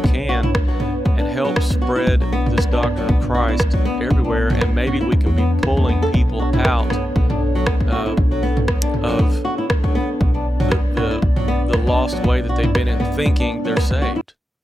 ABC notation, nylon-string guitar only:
X:1
M:4/4
L:1/16
Q:"Swing 16ths" 1/4=118
K:Bm
V:1 name="Nylon-string guitar"
B, z F E z F, B, z B, D z F, B, z F E | z F, B, z B, D z F, B, z F E z F, B, z | B, D z F, B, z F E z F, B, z B, A, B, A | B, z F E z F, B, z B, D z F, B, z F E |
z F, B, z B, D z F, B, z F E z F, B, z | B, D z F, B, z F E z F, B, z B, D z F, | B, z F E z F, B, z B, D z F, B, z F E |]